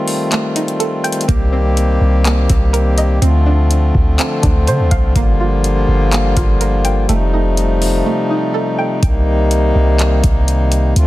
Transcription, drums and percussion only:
0.08 open hi-hat
0.32 clap, closed hi-hat
0.56 closed hi-hat
0.68 closed hi-hat
0.80 closed hi-hat
1.04 closed hi-hat
1.12 closed hi-hat
1.21 closed hi-hat
1.29 kick, closed hi-hat
1.77 closed hi-hat
2.25 clap, closed hi-hat
2.50 kick, closed hi-hat
2.74 closed hi-hat
2.98 closed hi-hat
3.22 closed hi-hat
3.71 closed hi-hat
3.95 kick
4.19 clap, closed hi-hat
4.43 kick, closed hi-hat
4.67 closed hi-hat
4.91 kick, closed hi-hat
5.16 kick, closed hi-hat
5.64 closed hi-hat
6.12 clap, closed hi-hat
6.37 kick, closed hi-hat
6.61 closed hi-hat
6.85 closed hi-hat
7.09 closed hi-hat
7.57 closed hi-hat
7.82 open hi-hat
9.03 kick, closed hi-hat
9.51 closed hi-hat
9.99 clap, closed hi-hat
10.24 kick, closed hi-hat
10.48 closed hi-hat
10.72 closed hi-hat
10.96 closed hi-hat

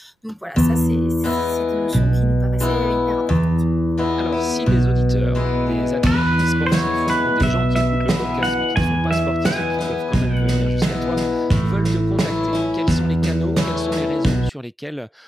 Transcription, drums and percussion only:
6.04 kick, snare, crash
6.38 snare
6.72 snare, hi-hat pedal
7.07 snare
7.41 kick, snare
7.75 snare
8.09 snare, hi-hat pedal
8.43 snare
8.77 kick, snare
9.11 snare
9.45 snare, hi-hat pedal
9.79 snare
10.13 kick, snare
10.48 snare
10.82 snare, hi-hat pedal
11.16 snare
11.50 kick, snare
11.84 snare
12.19 snare, hi-hat pedal
12.54 snare
12.88 kick, snare
13.22 snare
13.56 snare, hi-hat pedal
13.91 snare
14.25 kick, snare

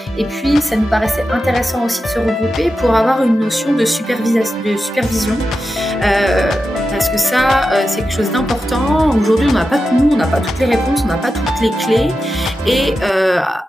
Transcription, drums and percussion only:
0.07 kick
0.56 kick, snare, clap
1.06 kick
1.56 kick, snare, clap
2.05 kick
2.55 kick, snare, clap
5.03 kick, crash, shaker
5.15 closed hi-hat, shaker
5.27 open hi-hat, shaker
5.40 closed hi-hat, shaker
5.52 kick, snare, clap, shaker
5.65 closed hi-hat, shaker
5.77 open hi-hat, shaker
5.89 closed hi-hat, shaker
6.02 kick, shaker
6.14 closed hi-hat, shaker
6.27 open hi-hat, shaker
6.39 closed hi-hat, shaker
6.51 kick, snare, clap, shaker
6.64 closed hi-hat, shaker
6.76 open hi-hat, shaker
6.89 closed hi-hat, shaker
7.01 kick, shaker
7.13 closed hi-hat, shaker
7.26 open hi-hat, shaker
7.38 closed hi-hat, shaker
7.51 kick, snare, clap, shaker
7.63 closed hi-hat, shaker
7.75 open hi-hat, shaker
7.88 closed hi-hat, shaker
8.00 kick, shaker
8.13 closed hi-hat, shaker
8.25 open hi-hat, shaker
8.37 closed hi-hat, shaker
8.50 kick, snare, clap, shaker
8.62 closed hi-hat, shaker
8.75 open hi-hat, shaker
8.87 closed hi-hat, shaker
8.99 kick, shaker
9.12 closed hi-hat, shaker
9.24 open hi-hat, shaker
9.37 closed hi-hat, shaker
9.49 kick, snare, clap, shaker
9.61 closed hi-hat, shaker
9.74 open hi-hat, shaker
9.86 closed hi-hat, shaker
9.98 kick, shaker
10.11 closed hi-hat, shaker
10.23 open hi-hat, shaker
10.36 closed hi-hat, shaker
10.48 kick, snare, clap, shaker
10.60 closed hi-hat, shaker
10.73 open hi-hat, shaker
10.85 closed hi-hat, shaker
10.98 kick, shaker
11.10 closed hi-hat, shaker
11.23 open hi-hat, shaker
11.35 closed hi-hat, shaker
11.47 kick, snare, clap, shaker
11.60 closed hi-hat, shaker
11.72 open hi-hat, shaker
11.84 closed hi-hat, shaker
11.97 kick, shaker
12.09 closed hi-hat, shaker
12.22 open hi-hat, shaker
12.34 closed hi-hat, shaker
12.46 kick, snare, clap, shaker
12.59 closed hi-hat, shaker
12.71 open hi-hat, shaker
12.84 closed hi-hat, shaker
12.96 kick, shaker

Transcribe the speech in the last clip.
Et puis ça nous paraissait intéressant aussi de se regrouper pour avoir une notion de, de supervision, euh, parce que ça euh, c'est quelque chose d'important. Aujourd'hui on n'a pas, nous on n'a pas toutes les réponses, on n'a pas toutes les clés et euh,